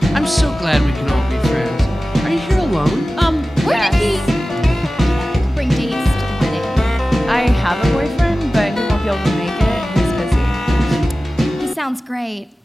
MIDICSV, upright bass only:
0, 0, Header, 1, 3, 480
1, 0, Start_track
1, 0, Tempo, 355240
1, 1466, Time_signature, 4, 2, 24, 8
1, 15854, End_track
2, 0, Start_track
2, 0, Title_t, "Upright bass"
2, 0, Program_c, 0, 32
2, 19, Note_on_c, 0, 31, 84
2, 275, Note_off_c, 0, 31, 0
2, 505, Note_on_c, 0, 33, 85
2, 758, Note_off_c, 0, 33, 0
2, 982, Note_on_c, 0, 35, 86
2, 1236, Note_off_c, 0, 35, 0
2, 1460, Note_on_c, 0, 36, 87
2, 2006, Note_off_c, 0, 36, 0
2, 2426, Note_on_c, 0, 31, 87
2, 2970, Note_off_c, 0, 31, 0
2, 3381, Note_on_c, 0, 31, 97
2, 3927, Note_off_c, 0, 31, 0
2, 4344, Note_on_c, 0, 38, 85
2, 4888, Note_off_c, 0, 38, 0
2, 5300, Note_on_c, 0, 31, 90
2, 5846, Note_off_c, 0, 31, 0
2, 6265, Note_on_c, 0, 33, 84
2, 6518, Note_off_c, 0, 33, 0
2, 6734, Note_on_c, 0, 35, 93
2, 6991, Note_off_c, 0, 35, 0
2, 7220, Note_on_c, 0, 36, 101
2, 7765, Note_off_c, 0, 36, 0
2, 8183, Note_on_c, 0, 31, 83
2, 8727, Note_off_c, 0, 31, 0
2, 9141, Note_on_c, 0, 36, 97
2, 9686, Note_off_c, 0, 36, 0
2, 10100, Note_on_c, 0, 34, 84
2, 10354, Note_off_c, 0, 34, 0
2, 10574, Note_on_c, 0, 33, 94
2, 10831, Note_off_c, 0, 33, 0
2, 11059, Note_on_c, 0, 31, 99
2, 11604, Note_off_c, 0, 31, 0
2, 12023, Note_on_c, 0, 38, 77
2, 12566, Note_off_c, 0, 38, 0
2, 12981, Note_on_c, 0, 31, 99
2, 13189, Note_off_c, 0, 31, 0
2, 13464, Note_on_c, 0, 33, 91
2, 13716, Note_off_c, 0, 33, 0
2, 13941, Note_on_c, 0, 35, 79
2, 14194, Note_off_c, 0, 35, 0
2, 14426, Note_on_c, 0, 36, 86
2, 14677, Note_off_c, 0, 36, 0
2, 14899, Note_on_c, 0, 38, 89
2, 15445, Note_off_c, 0, 38, 0
2, 15854, End_track
3, 0, Start_track
3, 0, Title_t, "Muted upright bass strokes"
3, 318, Note_on_c, 9, 29, 64
3, 453, Note_off_c, 9, 29, 0
3, 797, Note_on_c, 9, 29, 71
3, 933, Note_off_c, 9, 29, 0
3, 2237, Note_on_c, 9, 29, 65
3, 2372, Note_off_c, 9, 29, 0
3, 3200, Note_on_c, 9, 29, 77
3, 3335, Note_off_c, 9, 29, 0
3, 4159, Note_on_c, 9, 29, 66
3, 4295, Note_off_c, 9, 29, 0
3, 5119, Note_on_c, 9, 29, 81
3, 5255, Note_off_c, 9, 29, 0
3, 6082, Note_on_c, 9, 29, 71
3, 6217, Note_off_c, 9, 29, 0
3, 6554, Note_on_c, 9, 29, 71
3, 6689, Note_off_c, 9, 29, 0
3, 7033, Note_on_c, 9, 29, 75
3, 7168, Note_off_c, 9, 29, 0
3, 7996, Note_on_c, 9, 29, 68
3, 8131, Note_off_c, 9, 29, 0
3, 8960, Note_on_c, 9, 29, 77
3, 9095, Note_off_c, 9, 29, 0
3, 9922, Note_on_c, 9, 29, 66
3, 10058, Note_off_c, 9, 29, 0
3, 10399, Note_on_c, 9, 29, 77
3, 10534, Note_off_c, 9, 29, 0
3, 10875, Note_on_c, 9, 29, 75
3, 11010, Note_off_c, 9, 29, 0
3, 11840, Note_on_c, 9, 29, 69
3, 11976, Note_off_c, 9, 29, 0
3, 12796, Note_on_c, 9, 29, 76
3, 12931, Note_off_c, 9, 29, 0
3, 13278, Note_on_c, 9, 29, 67
3, 13413, Note_off_c, 9, 29, 0
3, 13764, Note_on_c, 9, 29, 68
3, 13899, Note_off_c, 9, 29, 0
3, 15681, Note_on_c, 9, 29, 70
3, 15816, Note_off_c, 9, 29, 0
3, 15854, End_track
0, 0, End_of_file